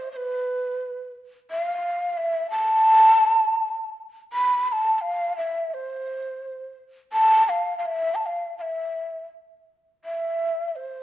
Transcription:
0.12 0.17 C5 medium
0.16 1.13 B4 medium
1.51 1.63 E5 medium
1.63 2.19 F5 medium
2.17 2.50 E5 loud
2.50 3.90 A5 loud
4.33 4.68 B5 medium
4.68 4.73 B5 medium
4.72 4.98 A5 medium
4.98 5.36 F5 medium
4.98 5.03 A5 medium
5.37 5.70 E5 medium
5.70 6.77 C5 medium
5.70 5.75 E5 medium
7.13 7.50 A5 loud
7.49 7.77 F5 medium
7.78 7.87 F5 medium
7.86 8.16 E5 loud
8.15 8.23 A5 medium
8.23 8.56 F5 medium
8.23 8.27 A5 medium
8.58 9.25 E5 medium
8.58 8.62 F5 medium
10.05 10.68 E5 medium
10.68 10.77 E5 medium
10.76 11.02 C5 medium

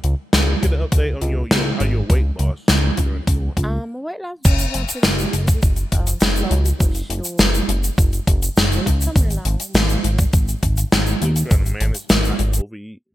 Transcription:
0.04 0.15 C#2 medium
0.04 closed hi-hat medium
0.33 0.55 C#2 loud
0.33 snare loud
0.33 closed hi-hat medium
0.63 0.85 C#2 medium
0.63 kick medium
0.63 closed hi-hat medium
0.92 1.14 C#2 medium
0.92 kick loud
0.92 closed hi-hat loud
1.21 1.43 C#2 loud
1.21 closed hi-hat medium
1.51 1.73 C#2 medium
1.51 snare loud
1.51 closed hi-hat medium
1.80 2.02 G#1 loud
1.80 closed hi-hat medium
2.10 2.32 C#2 loud
2.10 kick loud
2.10 closed hi-hat medium
2.39 2.50 C#2 medium
2.39 closed hi-hat medium
2.68 2.90 C#2 loud
2.68 snare loud
2.68 closed hi-hat medium
2.97 3.20 C#2 medium
2.97 kick medium
2.97 closed hi-hat medium
3.27 3.49 C#2 medium
3.27 kick loud
3.27 closed hi-hat medium
3.57 3.79 C#2 loud
3.57 kick medium
3.57 closed hi-hat medium
4.45 4.67 F#1 loud
4.45 kick loud
4.45 closed hi-hat medium
4.45 crash loud
4.45 shaker medium
4.59 closed hi-hat soft
4.59 shaker medium
4.74 4.85 F#1 medium
4.74 closed hi-hat loud
4.89 closed hi-hat medium
4.89 shaker medium
5.03 5.26 F#1 loud
5.03 snare loud
5.03 closed hi-hat medium
5.03 shaker medium
5.19 closed hi-hat soft
5.19 shaker medium
5.33 5.55 F#1 medium
5.33 closed hi-hat loud
5.47 kick loud
5.47 closed hi-hat medium
5.47 shaker medium
5.62 5.85 F#1 medium
5.62 kick loud
5.62 closed hi-hat medium
5.62 shaker medium
5.76 closed hi-hat soft
5.76 shaker soft
5.92 6.14 F#1 loud
5.92 kick medium
5.92 closed hi-hat loud
6.07 closed hi-hat medium
6.07 shaker medium
6.20 6.43 F#1 medium
6.20 snare loud
6.20 closed hi-hat medium
6.20 shaker medium
6.36 closed hi-hat medium
6.36 shaker medium
6.51 6.73 C#2 loud
6.51 closed hi-hat medium
6.66 closed hi-hat medium
6.66 shaker medium
6.80 7.02 F#1 loud
6.80 kick loud
6.80 closed hi-hat medium
6.80 shaker medium
6.95 closed hi-hat soft
6.95 shaker soft
7.10 7.21 F#1 medium
7.10 closed hi-hat loud
7.24 closed hi-hat medium
7.24 shaker medium
7.38 7.61 F#1 medium
7.38 snare loud
7.38 closed hi-hat medium
7.38 shaker medium
7.54 closed hi-hat soft
7.54 shaker medium
7.68 7.90 F#1 medium
7.68 closed hi-hat loud
7.84 closed hi-hat medium
7.84 shaker medium
7.98 8.20 F#1 medium
7.98 kick loud
7.98 closed hi-hat medium
7.98 shaker medium
8.13 closed hi-hat soft
8.13 shaker soft
8.27 8.49 F#1 loud
8.27 kick loud
8.27 closed hi-hat loud
8.42 closed hi-hat medium
8.42 shaker medium
8.57 8.79 F#1 loud
8.57 snare loud
8.57 closed hi-hat medium
8.57 shaker medium
8.72 closed hi-hat soft
8.72 shaker soft
8.86 9.08 C#2 loud
8.86 kick medium
8.86 closed hi-hat loud
9.01 closed hi-hat medium
9.01 shaker medium
9.16 9.38 G#1 loud
9.16 kick loud
9.16 closed hi-hat medium
9.16 shaker medium
9.30 closed hi-hat soft
9.30 shaker medium
9.45 9.56 G#1 medium
9.45 closed hi-hat loud
9.60 closed hi-hat medium
9.60 shaker medium
9.74 9.96 G#1 loud
9.74 snare loud
9.74 closed hi-hat medium
9.74 shaker medium
9.89 closed hi-hat medium
9.89 shaker soft
10.04 10.26 G#1 medium
10.04 closed hi-hat loud
10.18 kick loud
10.18 closed hi-hat medium
10.18 shaker medium
10.33 10.55 G#1 medium
10.33 kick loud
10.33 closed hi-hat medium
10.33 shaker medium
10.48 closed hi-hat soft
10.48 shaker soft
10.63 10.85 G#1 loud
10.63 kick medium
10.63 closed hi-hat loud
10.77 closed hi-hat medium
10.77 shaker medium
10.92 11.14 G#1 medium
10.92 snare loud
10.92 closed hi-hat medium
10.92 shaker medium
11.06 closed hi-hat soft
11.06 shaker soft
11.22 11.43 D#2 loud
11.22 closed hi-hat loud
11.36 closed hi-hat medium
11.36 shaker medium
11.51 11.73 G#1 loud
11.51 kick loud
11.51 closed hi-hat medium
11.51 shaker medium
11.66 closed hi-hat soft
11.66 shaker soft
11.80 11.91 G#1 medium
11.80 closed hi-hat loud
11.94 closed hi-hat medium
11.94 shaker medium
12.09 12.32 G#1 loud
12.09 snare loud
12.09 closed hi-hat medium
12.09 shaker medium
12.24 closed hi-hat soft
12.24 shaker soft
12.39 12.61 G#1 medium
12.39 closed hi-hat medium
12.53 closed hi-hat medium
12.53 shaker medium

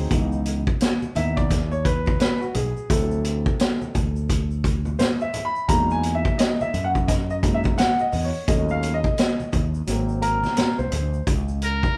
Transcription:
0.00 0.10 F#3 medium
0.00 0.11 C4 medium
0.00 0.12 G#4 medium
0.10 0.67 C#2 loud
0.10 0.60 E3 medium
0.10 0.60 B3 soft
0.10 0.60 D#4 medium
0.10 kick loud
0.10 closed hi-hat medium
0.10 shaker medium
0.32 shaker soft
0.46 closed hi-hat medium
0.46 shaker soft
0.67 kick medium
0.67 shaker soft
0.81 snare loud
0.81 closed hi-hat medium
0.81 shaker medium
1.02 high conga medium
1.02 shaker soft
1.15 2.16 D#2 medium
1.15 1.47 B3 soft
1.15 1.47 D#4 medium
1.15 1.47 E4 soft
1.15 1.38 E5 loud
1.15 closed hi-hat medium
1.15 low conga medium
1.15 shaker soft
1.37 1.69 D5 medium
1.37 kick medium
1.37 shaker soft
1.50 kick medium
1.50 snare soft
1.50 closed hi-hat medium
1.50 shaker medium
1.72 1.86 C#5 loud
1.72 shaker soft
1.85 2.18 B4 medium
1.85 kick medium
1.85 closed hi-hat medium
1.85 shaker soft
2.06 kick medium
2.06 high conga medium
2.06 shaker soft
2.20 2.42 B4 medium
2.20 snare loud
2.20 closed hi-hat medium
2.20 low conga medium
2.20 shaker medium
2.41 2.55 F#4 medium
2.41 shaker soft
2.54 2.72 B1 medium
2.54 2.91 G#4 medium
2.54 closed hi-hat medium
2.54 low conga medium
2.54 shaker soft
2.77 shaker soft
2.89 3.46 D2 medium
2.89 3.90 F#3 medium
2.89 3.91 C4 medium
2.89 3.91 E4 medium
2.89 4.60 A4 medium
2.89 kick loud
2.89 closed hi-hat loud
2.89 shaker medium
3.11 shaker soft
3.24 closed hi-hat medium
3.24 shaker soft
3.46 kick medium
3.46 shaker soft
3.59 snare loud
3.59 closed hi-hat medium
3.59 shaker medium
3.81 high conga medium
3.81 shaker soft
3.95 4.96 D2 medium
3.95 kick medium
3.95 closed hi-hat medium
3.95 low conga medium
3.95 shaker soft
4.16 shaker soft
4.29 kick medium
4.29 closed hi-hat medium
4.29 shaker medium
4.51 shaker soft
4.64 kick loud
4.64 closed hi-hat medium
4.64 shaker soft
4.85 high conga medium
4.85 shaker soft
4.99 5.04 C5 loud
4.99 snare loud
4.99 closed hi-hat medium
4.99 low conga medium
4.99 shaker medium
5.20 5.44 E5 loud
5.20 shaker soft
5.34 closed hi-hat medium
5.34 low conga medium
5.34 shaker soft
5.45 5.69 B5 loud
5.55 shaker soft
5.68 6.25 E2 loud
5.68 6.69 F#3 medium
5.68 6.69 G#3 medium
5.68 6.70 A#3 medium
5.68 6.70 D#4 medium
5.68 5.93 A#5 loud
5.68 kick loud
5.68 closed hi-hat loud
5.68 shaker medium
5.90 6.13 G#5 loud
5.90 shaker medium
6.03 closed hi-hat medium
6.03 shaker soft
6.15 6.37 E5 loud
6.25 kick medium
6.25 shaker soft
6.38 6.62 D#5 medium
6.38 snare loud
6.38 closed hi-hat loud
6.38 shaker medium
6.61 6.83 E5 loud
6.61 high conga medium
6.61 shaker soft
6.74 7.74 F#2 medium
6.74 closed hi-hat medium
6.74 low conga medium
6.74 shaker soft
6.84 6.90 F#5 medium
6.95 kick medium
6.95 shaker soft
7.08 7.13 D#5 medium
7.08 kick medium
7.08 snare soft
7.08 closed hi-hat medium
7.08 shaker medium
7.30 7.36 D#5 medium
7.30 shaker soft
7.43 7.75 F#3 medium
7.43 7.75 G#3 soft
7.43 7.75 A#3 soft
7.43 7.75 D#4 medium
7.43 kick medium
7.43 closed hi-hat medium
7.43 shaker soft
7.54 7.60 E5 loud
7.64 kick medium
7.64 high conga medium
7.64 shaker medium
7.78 8.02 F#5 loud
7.78 snare loud
7.78 closed hi-hat medium
7.78 low conga medium
7.78 shaker medium
7.99 8.23 D#5 medium
7.99 shaker soft
8.12 8.30 E2 loud
8.12 open hi-hat medium
8.12 low conga medium
8.12 shaker soft
8.25 8.46 C#5 medium
8.34 shaker soft
8.48 9.04 D#2 loud
8.48 8.97 F#3 medium
8.48 8.98 A3 medium
8.48 8.98 C#4 medium
8.48 8.72 D#5 medium
8.48 kick loud
8.48 closed hi-hat loud
8.48 shaker medium
8.69 8.95 F5 medium
8.69 shaker soft
8.83 closed hi-hat medium
8.83 shaker soft
8.94 9.95 D#5 loud
9.04 kick medium
9.04 shaker soft
9.18 snare loud
9.18 closed hi-hat loud
9.18 shaker medium
9.40 high conga medium
9.40 shaker soft
9.53 9.81 D#2 medium
9.53 kick medium
9.53 closed hi-hat medium
9.53 low conga medium
9.53 shaker soft
9.74 shaker soft
9.87 10.44 G#1 medium
9.87 10.88 F#3 medium
9.87 10.88 A#3 medium
9.87 10.89 C4 medium
9.87 closed hi-hat medium
9.87 shaker medium
10.09 shaker soft
10.22 10.75 A#4 loud
10.22 closed hi-hat medium
10.22 shaker soft
10.44 snare soft
10.44 high conga medium
10.44 shaker medium
10.57 snare loud
10.57 closed hi-hat medium
10.57 low conga medium
10.57 shaker medium
10.78 10.90 C2 medium
10.78 11.24 C5 medium
10.78 shaker soft
10.92 11.20 D2 medium
10.92 closed hi-hat medium
10.92 low conga medium
10.92 shaker soft
11.14 shaker soft
11.27 11.83 C#2 loud
11.27 kick loud
11.27 closed hi-hat medium
11.27 shaker medium
11.48 shaker medium
11.62 11.98 A#4 medium
11.62 closed hi-hat medium
11.62 shaker soft
11.83 kick medium
11.83 shaker soft

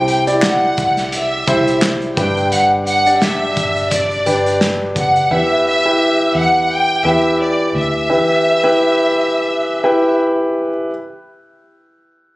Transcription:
0.00 0.74 C2 medium
0.00 0.74 C3 medium
0.00 0.15 E4 medium
0.00 0.15 G4 medium
0.00 0.15 C5 medium
0.08 0.24 G5 medium
0.08 closed hi-hat medium
0.27 1.23 E4 medium
0.27 1.22 G4 medium
0.27 1.22 D5 medium
0.27 closed hi-hat soft
0.42 1.09 F#5 medium
0.42 snare loud
0.42 clap medium
0.42 closed hi-hat medium
0.77 1.44 C2 medium
0.77 kick medium
0.77 closed hi-hat medium
0.97 snare soft
0.97 closed hi-hat soft
1.12 1.83 E5 medium
1.12 closed hi-hat loud
1.47 2.13 C2 medium
1.47 2.17 E4 medium
1.47 2.16 G4 medium
1.47 2.17 C5 medium
1.47 kick medium
1.47 closed hi-hat medium
1.67 closed hi-hat soft
1.82 snare medium
1.82 clap medium
1.82 closed hi-hat medium
2.02 closed hi-hat soft
2.17 2.50 G1 medium
2.17 3.18 G2 medium
2.17 2.87 D4 medium
2.17 2.87 G4 medium
2.17 2.87 B4 medium
2.17 2.50 G5 medium
2.17 kick loud
2.17 closed hi-hat medium
2.37 closed hi-hat soft
2.52 3.53 G1 loud
2.52 2.67 F#5 medium
2.52 closed hi-hat medium
2.87 3.19 F#5 medium
2.87 closed hi-hat medium
3.06 4.02 D4 medium
3.06 4.02 G4 medium
3.06 4.02 D5 medium
3.06 closed hi-hat soft
3.21 3.91 E5 medium
3.21 snare loud
3.21 closed hi-hat medium
3.57 4.22 G1 medium
3.57 kick medium
3.57 closed hi-hat medium
3.76 closed hi-hat soft
3.91 4.61 D5 medium
3.91 kick medium
3.91 closed hi-hat loud
4.11 closed hi-hat soft
4.26 4.92 G1 medium
4.26 5.10 D4 medium
4.26 5.10 G4 medium
4.26 5.10 B4 medium
4.26 closed hi-hat medium
4.46 closed hi-hat soft
4.61 snare medium
4.61 closed hi-hat medium
4.96 5.28 F#1 medium
4.96 5.29 F#5 medium
4.96 kick medium
4.96 closed hi-hat medium
5.16 closed hi-hat soft
5.31 6.31 E2 medium
5.31 6.32 E3 medium
5.31 5.73 E4 medium
5.31 5.73 G4 medium
5.31 5.73 B4 medium
5.31 5.65 E5 medium
5.66 6.32 E5 medium
5.85 6.80 E4 medium
5.85 6.81 G4 medium
5.85 6.80 B4 medium
6.35 7.01 E2 medium
6.35 6.71 F#5 medium
6.71 7.06 G5 loud
7.05 7.71 E2 medium
7.05 7.89 E4 medium
7.05 7.89 G4 medium
7.05 7.89 B4 medium
7.05 7.41 E5 medium
7.41 7.73 D5 medium
7.75 8.07 D2 medium
7.75 10.16 E5 medium
8.10 9.10 E3 medium
8.10 8.52 E4 medium
8.10 8.52 G4 medium
8.10 8.52 B4 medium
8.64 9.59 E4 medium
8.64 9.59 G4 medium
8.64 9.59 B4 medium
9.84 10.68 E4 medium
9.84 10.68 G4 medium
9.84 10.68 B4 medium

